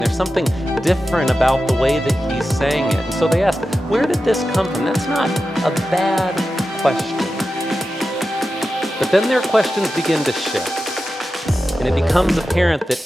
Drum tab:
CC |------------------------------------------------|------------------------------------------------|------------------------------------------------|------------------------------------------------|
HH |x-----x-----x-----------x-----x-----x-----x-----|x-----x-----x-----------x-----x-----x-----x-----|x-----x-----x-----------x-----x-----x-----x-----|x-----x-----x-----------x-----x-----x-----x-----|
SD |---------r-----------r--------------------------|---------------------r-----r--------------------|---------r-----------r--------------------------|o--------o--------o-----o-----------------o-----|
BD |o-----------o-----------o-----------o-----------|o-----------o-----------o-----------o-----------|o-----------o-----------o-----------o-----------|o-----------o-----------o-----------o-----------|

CC |------------------------------------------------|------------------------------------------------|------------------------------------------------|x-----------------------------------------------|
HH |x-----x-----x-----------x-----x-----x-----x-----|x-----x-----x-----------x-----x-----x-----x-----|x-----x-----x-----------x--x--x-----------------|------x-----------o--------x--x-----------o-----|
SD |o-----------------o-----o--------o--------o-----|o-----o-----o-----o-----o-----o-----o-----o-----|o--o--o--o--o--o--o--o--o--o--o--o--o---o---o---|------------------------o--r--r--------r--------|
BD |o-----------o-----------o-----------o-----------|o-----------o-----------o-----------o-----------|o-----------o-----------o-----------------------|o-----------------o-----------------------------|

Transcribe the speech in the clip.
There's something different about the way that he's saying it. And so they ask, where did this come from? That's not a bad question. But then their questions begin to shift. And it becomes apparent that